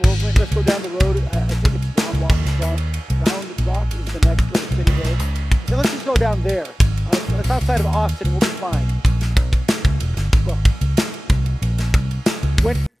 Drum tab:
CC |x-------------x-|--------------x-|----------------|----------------|
RD |-xxxxxxxxxxxxx-x|xxxxxxxxxxxxxx-x|xxxxxxxxxxxxxxxx|xxxxxxxxxxxxxxxx|
HH |----------------|p---------------|p-------------o-|p---------------|
SD |----o----o--o--o|----o----o--o--o|----o-------o---|----o----o--o--o|
BD |o-o---o---o---o-|----------oo--o-|--o---o---o-----|--------o-oo-o--|

CC |----------------|
RD |xxxxxxxxxxxxxxxx|
HH |--------------o-|
SD |----o----o--o---|
BD |o-o---o---o---o-|